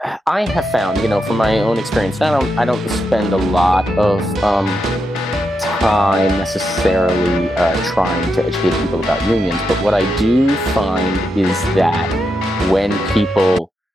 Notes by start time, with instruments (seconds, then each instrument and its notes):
0.46 upright bass E2, overdriven electric guitar E2 B2, electric slide guitar E5, kick, ride
0.78 snare, ride
0.95 overdriven electric guitar E2 C#3, upright bass G#2, electric slide guitar D5, kick, snare, ride
1.26 overdriven electric guitar E2 C#3, grand piano G#3 B3 D4 F#4, snare, ride
1.34 electric slide guitar C#5
1.43 overdriven electric guitar E2 D3, upright bass B2, electric slide guitar B4, kick, ride
1.76 snare, ride
1.92 overdriven electric guitar E2 C#3, upright bass G#2, kick, snare, ride
2.22 overdriven electric guitar E2 C#3, snare, ride
2.40 overdriven electric guitar A2 E3, upright bass A2, electric slide guitar A4, kick, snare, ride
2.73 snare, ride
2.88 upright bass D2, overdriven electric guitar A2 F#3, kick, snare, ride
3.20 overdriven electric guitar A2 F#3, grand piano G3 B3 C#4 E4, snare, ride
3.38 upright bass C#2, overdriven electric guitar A2 G3, kick, snare
3.56 snare
3.73 electric slide guitar B4
3.86 upright bass E2, overdriven electric guitar A2 F#3, electric slide guitar A4, kick, mid tom
4.03 mid tom
4.18 grand piano E2 G#3 B3 D4 G#4, overdriven electric guitar A2 F#3, floor tom
4.35 upright bass G#2, electric slide guitar B4, kick, snare, crash
4.66 overdriven electric guitar E3 B3 D4 G#4, snare, ride
4.83 upright bass B2, grand piano G#3 B3 D4 F#4, kick, snare, ride
5.15 overdriven electric guitar E3 B3 D4 G#4, snare, ride
5.32 upright bass E2, electric slide guitar D5, kick, snare, ride
5.63 overdriven electric guitar E3 B3 D4 G#4, snare, ride
5.80 upright bass F#2, electric slide guitar E5, kick, snare, ride
6.12 overdriven electric guitar E3 B3 D4 G#4, grand piano G#3 B3 D4 G#4, snare, ride
6.29 upright bass E2, electric slide guitar D5, kick, snare, ride
6.60 overdriven electric guitar E3 B3 D4 G#4, snare, ride
6.77 upright bass D2, electric slide guitar E5, kick, snare, ride
7.09 overdriven electric guitar E3 B3 D4 G#4, grand piano G#3 B3 D4 F#4, snare, ride
7.25 upright bass C#2, electric slide guitar D5, kick, ride
7.57 overdriven electric guitar E3 B3 D4 G#4, electric slide guitar C#5, snare, ride
7.74 upright bass B1, electric slide guitar B4, kick, snare, ride
8.04 overdriven electric guitar E3 B3 D4 G#4, grand piano G3 B3 C#4 E4, snare, ride
8.23 upright bass A1, kick, snare, ride
8.27 electric slide guitar G4
8.54 overdriven electric guitar A3 E4 G4 C#5, snare, ride
8.71 upright bass F#1, grand piano G3 B3 C#4 E4, kick, snare, ride
9.03 overdriven electric guitar A3 E4 G4 C#5, electric slide guitar E5, snare, ride
9.20 upright bass G1, kick, snare, ride
9.51 overdriven electric guitar A3 E4 G4 C#5, electric slide guitar G5, snare, ride
9.69 upright bass A1, electric slide guitar E5, kick, snare, ride
9.86 electric slide guitar B4
9.99 grand piano G#3 B3 D4 G#4, overdriven electric guitar A3 E4 G4 C#5, electric slide guitar G#4, snare, ride
10.17 upright bass E2, kick, ride
10.48 overdriven electric guitar E3 B3 D4 G#4, snare, ride
10.66 upright bass D2, kick, snare, ride
10.95 overdriven electric guitar E3 B3 D4 G#4, grand piano G#3 B3 D4 F#4, snare, ride
11.14 upright bass F#2, kick, ride
11.44 overdriven electric guitar E3 B3 D4 G#4, snare, ride
11.49 electric slide guitar B4
11.63 upright bass G#2, electric slide guitar G#4, kick, snare
11.79 mid tom
11.93 overdriven electric guitar E3 B3 D4 G#4, floor tom
12.09 upright bass A2, grand piano G3 B3 C#4 E4, kick, ride
12.13 electric slide guitar B4
12.42 overdriven electric guitar A3 E4 G4 C#5, snare, ride
12.59 upright bass E2, kick, snare, ride
12.89 grand piano G3 B3 C#4 F#4, overdriven electric guitar A3 E4 G4 C#5, snare, ride
13.08 upright bass G2, electric slide guitar C#5, kick, ride
13.38 overdriven electric guitar A3 E4 G4 C#5, snare, ride